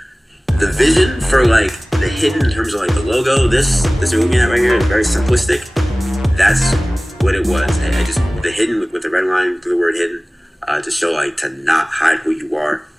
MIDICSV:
0, 0, Header, 1, 4, 480
1, 0, Start_track
1, 0, Key_signature, -2, "minor"
1, 0, Tempo, 480000
1, 486, Time_signature, 4, 2, 24, 8
1, 10768, End_track
2, 0, Start_track
2, 0, Title_t, "Synth stab"
2, 0, Program_c, 0, 62
2, 4696, Note_on_c, 0, 55, 104
2, 4696, Note_on_c, 0, 64, 93
2, 4696, Note_on_c, 0, 72, 118
2, 4772, Note_off_c, 0, 55, 0
2, 4772, Note_off_c, 0, 72, 0
2, 4773, Note_off_c, 0, 64, 0
2, 6614, Note_on_c, 0, 72, 112
2, 6615, Note_on_c, 0, 58, 105
2, 6615, Note_on_c, 0, 65, 94
2, 6692, Note_off_c, 0, 58, 0
2, 6692, Note_off_c, 0, 65, 0
2, 6692, Note_off_c, 0, 72, 0
2, 7923, Note_on_c, 0, 58, 82
2, 7923, Note_on_c, 0, 65, 75
2, 7924, Note_on_c, 0, 70, 95
2, 8015, Note_off_c, 0, 58, 0
2, 8015, Note_off_c, 0, 65, 0
2, 8015, Note_off_c, 0, 70, 0
2, 8164, Note_on_c, 0, 58, 89
2, 8164, Note_on_c, 0, 67, 79
2, 8164, Note_on_c, 0, 74, 96
2, 8347, Note_off_c, 0, 58, 0
2, 8347, Note_off_c, 0, 67, 0
2, 8347, Note_off_c, 0, 74, 0
2, 10768, End_track
3, 0, Start_track
3, 0, Title_t, "Wobble bass"
3, 0, Program_c, 1, 39
3, 484, Note_on_c, 1, 31, 98
3, 947, Note_off_c, 1, 31, 0
3, 1205, Note_on_c, 1, 29, 99
3, 1314, Note_off_c, 1, 29, 0
3, 1336, Note_on_c, 1, 31, 98
3, 1555, Note_off_c, 1, 31, 0
3, 2056, Note_on_c, 1, 43, 99
3, 2388, Note_off_c, 1, 43, 0
3, 3365, Note_on_c, 1, 29, 95
3, 3828, Note_off_c, 1, 29, 0
3, 3845, Note_on_c, 1, 29, 102
3, 3955, Note_off_c, 1, 29, 0
3, 3975, Note_on_c, 1, 41, 100
3, 4308, Note_off_c, 1, 41, 0
3, 4324, Note_on_c, 1, 36, 98
3, 4788, Note_off_c, 1, 36, 0
3, 5045, Note_on_c, 1, 34, 99
3, 5155, Note_off_c, 1, 34, 0
3, 5175, Note_on_c, 1, 36, 99
3, 5395, Note_off_c, 1, 36, 0
3, 5895, Note_on_c, 1, 36, 101
3, 6228, Note_off_c, 1, 36, 0
3, 6484, Note_on_c, 1, 29, 98
3, 6707, Note_off_c, 1, 29, 0
3, 6724, Note_on_c, 1, 34, 100
3, 6947, Note_off_c, 1, 34, 0
3, 7445, Note_on_c, 1, 36, 96
3, 7668, Note_off_c, 1, 36, 0
3, 7684, Note_on_c, 1, 34, 100
3, 8034, Note_off_c, 1, 34, 0
3, 8165, Note_on_c, 1, 31, 100
3, 8388, Note_off_c, 1, 31, 0
3, 10768, End_track
4, 0, Start_track
4, 0, Title_t, "Drums"
4, 485, Note_on_c, 9, 36, 117
4, 485, Note_on_c, 9, 42, 56
4, 585, Note_off_c, 9, 36, 0
4, 585, Note_off_c, 9, 42, 0
4, 725, Note_on_c, 9, 46, 105
4, 825, Note_off_c, 9, 46, 0
4, 855, Note_on_c, 9, 42, 70
4, 955, Note_off_c, 9, 42, 0
4, 965, Note_on_c, 9, 36, 119
4, 965, Note_on_c, 9, 42, 56
4, 967, Note_on_c, 9, 38, 121
4, 1065, Note_off_c, 9, 36, 0
4, 1065, Note_off_c, 9, 42, 0
4, 1067, Note_off_c, 9, 38, 0
4, 1206, Note_on_c, 9, 46, 92
4, 1306, Note_off_c, 9, 46, 0
4, 1336, Note_on_c, 9, 42, 67
4, 1436, Note_off_c, 9, 42, 0
4, 1445, Note_on_c, 9, 36, 121
4, 1445, Note_on_c, 9, 42, 54
4, 1545, Note_off_c, 9, 36, 0
4, 1545, Note_off_c, 9, 42, 0
4, 1686, Note_on_c, 9, 26, 86
4, 1686, Note_on_c, 9, 46, 105
4, 1786, Note_off_c, 9, 26, 0
4, 1786, Note_off_c, 9, 46, 0
4, 1816, Note_on_c, 9, 42, 68
4, 1916, Note_off_c, 9, 42, 0
4, 1925, Note_on_c, 9, 36, 122
4, 1926, Note_on_c, 9, 42, 56
4, 1928, Note_on_c, 9, 38, 126
4, 2025, Note_off_c, 9, 36, 0
4, 2026, Note_off_c, 9, 42, 0
4, 2028, Note_off_c, 9, 38, 0
4, 2166, Note_on_c, 9, 46, 91
4, 2266, Note_off_c, 9, 46, 0
4, 2296, Note_on_c, 9, 42, 67
4, 2396, Note_off_c, 9, 42, 0
4, 2405, Note_on_c, 9, 36, 119
4, 2406, Note_on_c, 9, 42, 53
4, 2505, Note_off_c, 9, 36, 0
4, 2506, Note_off_c, 9, 42, 0
4, 2645, Note_on_c, 9, 46, 113
4, 2745, Note_off_c, 9, 46, 0
4, 2776, Note_on_c, 9, 42, 68
4, 2876, Note_off_c, 9, 42, 0
4, 2885, Note_on_c, 9, 36, 126
4, 2886, Note_on_c, 9, 26, 59
4, 2886, Note_on_c, 9, 42, 52
4, 2888, Note_on_c, 9, 38, 119
4, 2985, Note_off_c, 9, 36, 0
4, 2986, Note_off_c, 9, 26, 0
4, 2986, Note_off_c, 9, 42, 0
4, 2988, Note_off_c, 9, 38, 0
4, 3126, Note_on_c, 9, 46, 97
4, 3226, Note_off_c, 9, 46, 0
4, 3256, Note_on_c, 9, 42, 65
4, 3356, Note_off_c, 9, 42, 0
4, 3365, Note_on_c, 9, 36, 127
4, 3366, Note_on_c, 9, 42, 57
4, 3465, Note_off_c, 9, 36, 0
4, 3466, Note_off_c, 9, 42, 0
4, 3606, Note_on_c, 9, 46, 110
4, 3706, Note_off_c, 9, 46, 0
4, 3737, Note_on_c, 9, 42, 70
4, 3837, Note_off_c, 9, 42, 0
4, 3845, Note_on_c, 9, 36, 126
4, 3846, Note_on_c, 9, 26, 66
4, 3846, Note_on_c, 9, 42, 57
4, 3848, Note_on_c, 9, 38, 127
4, 3945, Note_off_c, 9, 36, 0
4, 3946, Note_off_c, 9, 26, 0
4, 3946, Note_off_c, 9, 42, 0
4, 3948, Note_off_c, 9, 38, 0
4, 4085, Note_on_c, 9, 46, 92
4, 4185, Note_off_c, 9, 46, 0
4, 4216, Note_on_c, 9, 26, 60
4, 4216, Note_on_c, 9, 42, 67
4, 4316, Note_off_c, 9, 26, 0
4, 4316, Note_off_c, 9, 42, 0
4, 4325, Note_on_c, 9, 36, 125
4, 4326, Note_on_c, 9, 42, 54
4, 4425, Note_off_c, 9, 36, 0
4, 4426, Note_off_c, 9, 42, 0
4, 4566, Note_on_c, 9, 46, 115
4, 4666, Note_off_c, 9, 46, 0
4, 4695, Note_on_c, 9, 42, 64
4, 4795, Note_off_c, 9, 42, 0
4, 4805, Note_on_c, 9, 36, 122
4, 4806, Note_on_c, 9, 42, 51
4, 4808, Note_on_c, 9, 38, 124
4, 4905, Note_off_c, 9, 36, 0
4, 4906, Note_off_c, 9, 42, 0
4, 4908, Note_off_c, 9, 38, 0
4, 5046, Note_on_c, 9, 46, 97
4, 5146, Note_off_c, 9, 46, 0
4, 5176, Note_on_c, 9, 42, 63
4, 5276, Note_off_c, 9, 42, 0
4, 5285, Note_on_c, 9, 36, 127
4, 5285, Note_on_c, 9, 42, 51
4, 5385, Note_off_c, 9, 36, 0
4, 5385, Note_off_c, 9, 42, 0
4, 5525, Note_on_c, 9, 26, 85
4, 5525, Note_on_c, 9, 46, 112
4, 5625, Note_off_c, 9, 26, 0
4, 5625, Note_off_c, 9, 46, 0
4, 5656, Note_on_c, 9, 42, 64
4, 5756, Note_off_c, 9, 42, 0
4, 5765, Note_on_c, 9, 36, 124
4, 5766, Note_on_c, 9, 42, 54
4, 5768, Note_on_c, 9, 38, 127
4, 5865, Note_off_c, 9, 36, 0
4, 5866, Note_off_c, 9, 42, 0
4, 5868, Note_off_c, 9, 38, 0
4, 6006, Note_on_c, 9, 46, 94
4, 6105, Note_off_c, 9, 46, 0
4, 6136, Note_on_c, 9, 42, 65
4, 6236, Note_off_c, 9, 42, 0
4, 6244, Note_on_c, 9, 36, 123
4, 6245, Note_on_c, 9, 42, 50
4, 6344, Note_off_c, 9, 36, 0
4, 6345, Note_off_c, 9, 42, 0
4, 6485, Note_on_c, 9, 46, 106
4, 6585, Note_off_c, 9, 46, 0
4, 6616, Note_on_c, 9, 42, 62
4, 6716, Note_off_c, 9, 42, 0
4, 6724, Note_on_c, 9, 36, 127
4, 6726, Note_on_c, 9, 26, 60
4, 6726, Note_on_c, 9, 42, 51
4, 6728, Note_on_c, 9, 38, 115
4, 6824, Note_off_c, 9, 36, 0
4, 6826, Note_off_c, 9, 26, 0
4, 6826, Note_off_c, 9, 42, 0
4, 6828, Note_off_c, 9, 38, 0
4, 6965, Note_on_c, 9, 46, 99
4, 7065, Note_off_c, 9, 46, 0
4, 7095, Note_on_c, 9, 42, 62
4, 7195, Note_off_c, 9, 42, 0
4, 7204, Note_on_c, 9, 36, 125
4, 7205, Note_on_c, 9, 42, 49
4, 7304, Note_off_c, 9, 36, 0
4, 7305, Note_off_c, 9, 42, 0
4, 7445, Note_on_c, 9, 46, 116
4, 7545, Note_off_c, 9, 46, 0
4, 7575, Note_on_c, 9, 42, 64
4, 7675, Note_off_c, 9, 42, 0
4, 7684, Note_on_c, 9, 36, 125
4, 7685, Note_on_c, 9, 26, 67
4, 7685, Note_on_c, 9, 42, 52
4, 7687, Note_on_c, 9, 38, 120
4, 7784, Note_off_c, 9, 36, 0
4, 7785, Note_off_c, 9, 26, 0
4, 7785, Note_off_c, 9, 42, 0
4, 7787, Note_off_c, 9, 38, 0
4, 7924, Note_on_c, 9, 46, 96
4, 8024, Note_off_c, 9, 46, 0
4, 8055, Note_on_c, 9, 26, 61
4, 8055, Note_on_c, 9, 42, 64
4, 8155, Note_off_c, 9, 26, 0
4, 8155, Note_off_c, 9, 42, 0
4, 8165, Note_on_c, 9, 36, 105
4, 8265, Note_off_c, 9, 36, 0
4, 10768, End_track
0, 0, End_of_file